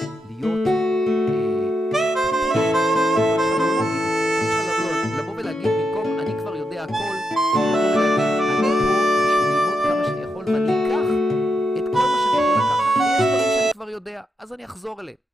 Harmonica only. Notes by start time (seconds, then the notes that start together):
1.94 E5
2.15 C5
2.32 C5
2.52 E5
2.74 C5
2.95 C5
3.18 E5
3.38 C5
3.59 C5
3.81 A4
6.93 A5
7.36 C6
7.57 A5
7.75 E5
7.97 D5
8.18 E5
8.41 D5
8.63 D5
11.96 B4
12.39 C#5
12.60 B4
12.81 C#5
13.01 F#5
13.22 E5